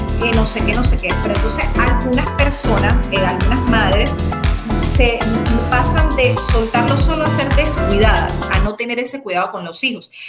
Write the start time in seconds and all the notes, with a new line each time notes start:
Already playing: F3 G3 A3 C4 E5
0.08 D1, open hi-hat
0.21 D2 E4 F4 G4 C5, closed hi-hat
0.33 D2, kick, clap, closed hi-hat
0.47 closed hi-hat
0.59 D1 F3 G3 A3 C4 E4, muted clean electric guitar stroke, open hi-hat
0.72 D1, muted clean electric guitar stroke, cross-stick, closed hi-hat
0.85 D2, kick, closed hi-hat
0.98 closed hi-hat
1.10 D1 E4 F4 G4 A4, cross-stick, open hi-hat
1.23 F3 G3 A3 C4 E4, closed hi-hat
1.36 D2 E4 F4 G4 D5, kick, clap, closed hi-hat
1.48 closed hi-hat
1.61 D1, open hi-hat
1.74 D1 F3 G3 A3 C4 E4, closed hi-hat
1.87 F2 E4 G4 A4 B4, kick, closed hi-hat
2.01 closed hi-hat
2.13 F1, open hi-hat
2.26 E4 G4 A4 B4, closed hi-hat
2.39 F2, kick, clap, closed hi-hat
2.52 closed hi-hat
2.63 F1 C3 G3 A3 B3 E4, muted clean electric guitar stroke, open hi-hat
2.78 F1, muted clean electric guitar stroke, cross-stick, closed hi-hat
2.90 F2, kick, closed hi-hat
3.03 closed hi-hat
3.15 F1 E4 G4 A4 B4, open hi-hat
3.29 closed hi-hat
3.40 F2 E4 G4 A4 B4, kick, clap, closed hi-hat
3.54 closed hi-hat
3.66 F1 D3 F3 G#3 B3 E5, open hi-hat
3.80 F1, closed hi-hat
3.92 E2 F4 G#4 D5, kick, closed hi-hat
4.06 cross-stick, closed hi-hat
4.18 E1, open hi-hat
4.31 E2 F4 G#4 E5, closed hi-hat
4.44 E2, kick, clap, closed hi-hat
4.58 closed hi-hat
4.69 E1 D3 F3 G#3 B3 E4, muted clean electric guitar stroke, open hi-hat
4.82 E1, muted clean electric guitar stroke, cross-stick, closed hi-hat
4.95 E2, kick, closed hi-hat
5.09 closed hi-hat
5.20 E1 F4 G#4 E5, cross-stick, open hi-hat
5.33 D3 F3 G#3 B3 E4, closed hi-hat
5.46 E2 F4 G#4 D5, kick, clap, closed hi-hat
5.59 D3 F3 G#3 B3 E5, closed hi-hat
5.72 E1, open hi-hat
5.85 E1, closed hi-hat
5.97 A1 G4 B4 C5 D5, kick, closed hi-hat, shaker
6.10 closed hi-hat, shaker
6.23 A2, open hi-hat
6.36 A1 G4 B4 C5 D5, closed hi-hat, shaker
6.49 A1, kick, clap, closed hi-hat, shaker
6.62 closed hi-hat, shaker
6.74 A2 D3 G3 C4 E4, muted clean electric guitar stroke, open hi-hat
6.87 A2, muted clean electric guitar stroke, cross-stick, closed hi-hat, shaker
7.00 A1, kick, closed hi-hat, shaker
7.13 closed hi-hat, shaker
7.25 A2 G4 B4 C5 D5, open hi-hat
7.39 A1, closed hi-hat, shaker
7.51 A1 G4 B4 C5 D5, kick, clap, closed hi-hat, shaker
7.65 closed hi-hat, shaker
7.76 D1 F3 G3 A3 C4 F4 G4 C5 E5, open hi-hat
7.90 D1, closed hi-hat, shaker
8.03 D2, kick, closed hi-hat, shaker
8.16 cross-stick, closed hi-hat, shaker
8.28 D1, open hi-hat
8.41 D2 F4 G4 C5 D5, closed hi-hat, shaker
8.54 D2, kick, clap, closed hi-hat, shaker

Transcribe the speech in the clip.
eh, no sé qué, no sé qué. Pero entonces algunas personas, eh, algunas madres, se pasan de soltarlo solo a ser descuidadas, a no tener ese cuidado con los hijos.